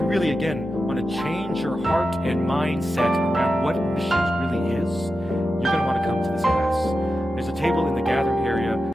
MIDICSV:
0, 0, Header, 1, 2, 480
1, 0, Start_track
1, 0, Key_signature, -1, "major"
1, 0, Tempo, 790514
1, 670, Tempo, 764331
1, 1150, Time_signature, 3, 2, 24, 8
1, 4030, Tempo, 819672
1, 4990, Tempo, 902256
1, 5435, End_track
2, 0, Start_track
2, 0, Title_t, "Grand piano"
2, 0, Program_c, 0, 0
2, 0, Control_c, 0, 64, 127
2, 0, Note_on_c, 0, 33, 49
2, 0, Note_on_c, 0, 55, 39
2, 0, Note_on_c, 0, 57, 37
2, 0, Note_on_c, 0, 60, 37
2, 0, Note_on_c, 0, 64, 41
2, 0, Note_on_c, 0, 72, 61
2, 0, Note_on_c, 0, 79, 56
2, 0, Note_on_c, 0, 84, 70
2, 417, Note_off_c, 0, 55, 0
2, 417, Note_off_c, 0, 60, 0
2, 418, Note_off_c, 0, 57, 0
2, 421, Note_off_c, 0, 64, 0
2, 447, Note_on_c, 0, 55, 40
2, 447, Note_on_c, 0, 57, 42
2, 450, Note_on_c, 0, 60, 40
2, 453, Note_on_c, 0, 64, 46
2, 670, Note_off_c, 0, 79, 0
2, 679, Note_on_c, 0, 79, 33
2, 699, Note_on_c, 0, 81, 34
2, 708, Note_off_c, 0, 84, 0
2, 717, Note_on_c, 0, 84, 35
2, 734, Note_on_c, 0, 88, 37
2, 891, Note_off_c, 0, 55, 0
2, 891, Note_off_c, 0, 57, 0
2, 892, Note_off_c, 0, 60, 0
2, 893, Note_off_c, 0, 72, 0
2, 894, Note_off_c, 0, 64, 0
2, 912, Note_on_c, 0, 55, 39
2, 913, Note_on_c, 0, 57, 43
2, 916, Note_on_c, 0, 60, 39
2, 922, Note_on_c, 0, 64, 42
2, 1125, Note_off_c, 0, 88, 0
2, 1128, Note_off_c, 0, 55, 0
2, 1128, Note_off_c, 0, 57, 0
2, 1130, Note_off_c, 0, 60, 0
2, 1130, Note_off_c, 0, 79, 0
2, 1133, Note_off_c, 0, 64, 0
2, 1134, Note_on_c, 0, 88, 87
2, 1139, Note_off_c, 0, 81, 0
2, 1140, Note_on_c, 0, 82, 72
2, 1143, Note_on_c, 0, 41, 52
2, 1145, Note_on_c, 0, 76, 73
2, 1148, Note_off_c, 0, 84, 0
2, 1162, Control_c, 0, 64, 0
2, 1164, Note_off_c, 0, 33, 0
2, 1261, Control_c, 0, 64, 127
2, 1378, Note_off_c, 0, 41, 0
2, 1385, Note_on_c, 0, 55, 39
2, 1386, Note_on_c, 0, 57, 44
2, 1387, Note_on_c, 0, 60, 44
2, 1393, Note_on_c, 0, 65, 41
2, 1829, Note_off_c, 0, 82, 0
2, 1832, Note_off_c, 0, 55, 0
2, 1832, Note_off_c, 0, 57, 0
2, 1832, Note_off_c, 0, 76, 0
2, 1833, Note_off_c, 0, 60, 0
2, 1836, Note_off_c, 0, 65, 0
2, 1847, Note_on_c, 0, 86, 99
2, 1851, Note_off_c, 0, 88, 0
2, 1853, Note_on_c, 0, 74, 75
2, 1853, Note_on_c, 0, 81, 69
2, 1854, Note_on_c, 0, 55, 43
2, 1854, Note_on_c, 0, 57, 44
2, 1860, Note_on_c, 0, 60, 41
2, 1863, Note_on_c, 0, 65, 47
2, 2078, Note_off_c, 0, 74, 0
2, 2079, Note_off_c, 0, 81, 0
2, 2079, Note_on_c, 0, 88, 87
2, 2088, Note_on_c, 0, 76, 73
2, 2089, Note_on_c, 0, 82, 73
2, 2093, Note_off_c, 0, 86, 0
2, 2312, Note_off_c, 0, 55, 0
2, 2312, Note_off_c, 0, 57, 0
2, 2315, Note_off_c, 0, 60, 0
2, 2316, Note_off_c, 0, 65, 0
2, 2330, Note_on_c, 0, 55, 39
2, 2334, Note_on_c, 0, 57, 43
2, 2343, Note_on_c, 0, 60, 43
2, 2344, Note_on_c, 0, 65, 44
2, 2550, Note_off_c, 0, 76, 0
2, 2550, Note_off_c, 0, 82, 0
2, 2551, Note_off_c, 0, 55, 0
2, 2553, Note_off_c, 0, 57, 0
2, 2558, Note_off_c, 0, 60, 0
2, 2559, Note_off_c, 0, 65, 0
2, 2559, Note_on_c, 0, 89, 102
2, 2561, Note_on_c, 0, 77, 73
2, 2563, Note_on_c, 0, 84, 76
2, 2570, Note_off_c, 0, 88, 0
2, 2570, Note_on_c, 0, 41, 54
2, 2590, Control_c, 0, 64, 0
2, 2678, Control_c, 0, 64, 127
2, 2810, Note_off_c, 0, 41, 0
2, 2823, Note_on_c, 0, 53, 38
2, 2823, Note_on_c, 0, 58, 46
2, 2824, Note_on_c, 0, 55, 37
2, 2825, Note_on_c, 0, 62, 47
2, 3275, Note_off_c, 0, 53, 0
2, 3276, Note_off_c, 0, 55, 0
2, 3276, Note_off_c, 0, 58, 0
2, 3276, Note_off_c, 0, 62, 0
2, 3300, Note_on_c, 0, 53, 39
2, 3300, Note_on_c, 0, 55, 45
2, 3302, Note_on_c, 0, 58, 44
2, 3307, Note_on_c, 0, 62, 42
2, 3505, Note_off_c, 0, 77, 0
2, 3506, Note_off_c, 0, 84, 0
2, 3525, Note_on_c, 0, 91, 94
2, 3529, Note_off_c, 0, 89, 0
2, 3534, Note_on_c, 0, 86, 70
2, 3537, Note_on_c, 0, 79, 75
2, 3758, Note_off_c, 0, 53, 0
2, 3759, Note_off_c, 0, 55, 0
2, 3760, Note_off_c, 0, 58, 0
2, 3762, Note_off_c, 0, 62, 0
2, 3773, Note_on_c, 0, 55, 34
2, 3776, Note_on_c, 0, 53, 40
2, 3776, Note_on_c, 0, 58, 39
2, 3780, Note_on_c, 0, 62, 41
2, 3999, Note_off_c, 0, 55, 0
2, 4001, Note_off_c, 0, 53, 0
2, 4001, Note_off_c, 0, 58, 0
2, 4002, Note_off_c, 0, 86, 0
2, 4003, Note_off_c, 0, 62, 0
2, 4003, Note_off_c, 0, 79, 0
2, 4021, Note_on_c, 0, 84, 100
2, 4022, Note_off_c, 0, 91, 0
2, 4026, Note_on_c, 0, 72, 72
2, 4027, Note_on_c, 0, 79, 68
2, 4033, Note_on_c, 0, 39, 54
2, 4038, Control_c, 0, 64, 0
2, 4115, Control_c, 0, 64, 127
2, 4254, Note_on_c, 0, 55, 41
2, 4255, Note_on_c, 0, 53, 38
2, 4255, Note_on_c, 0, 58, 39
2, 4256, Note_off_c, 0, 39, 0
2, 4261, Note_on_c, 0, 61, 40
2, 4712, Note_off_c, 0, 55, 0
2, 4713, Note_off_c, 0, 53, 0
2, 4713, Note_off_c, 0, 58, 0
2, 4714, Note_off_c, 0, 72, 0
2, 4714, Note_on_c, 0, 82, 70
2, 4715, Note_off_c, 0, 79, 0
2, 4716, Note_off_c, 0, 61, 0
2, 4719, Note_on_c, 0, 77, 53
2, 4720, Note_on_c, 0, 70, 54
2, 4727, Note_on_c, 0, 53, 37
2, 4729, Note_on_c, 0, 55, 38
2, 4731, Note_on_c, 0, 61, 43
2, 4732, Note_on_c, 0, 58, 42
2, 4735, Note_off_c, 0, 84, 0
2, 4961, Note_off_c, 0, 77, 0
2, 4962, Note_off_c, 0, 70, 0
2, 4968, Note_on_c, 0, 79, 84
2, 4975, Note_on_c, 0, 67, 58
2, 4977, Note_off_c, 0, 82, 0
2, 4980, Note_on_c, 0, 73, 53
2, 5199, Note_off_c, 0, 53, 0
2, 5200, Note_off_c, 0, 55, 0
2, 5201, Note_off_c, 0, 58, 0
2, 5201, Note_off_c, 0, 61, 0
2, 5223, Note_on_c, 0, 53, 32
2, 5224, Note_on_c, 0, 55, 36
2, 5228, Note_on_c, 0, 58, 34
2, 5234, Note_on_c, 0, 61, 35
2, 5435, Note_off_c, 0, 53, 0
2, 5435, Note_off_c, 0, 55, 0
2, 5435, Note_off_c, 0, 58, 0
2, 5435, Note_off_c, 0, 61, 0
2, 5435, Note_off_c, 0, 67, 0
2, 5435, Note_off_c, 0, 73, 0
2, 5435, Note_off_c, 0, 79, 0
2, 5435, End_track
0, 0, End_of_file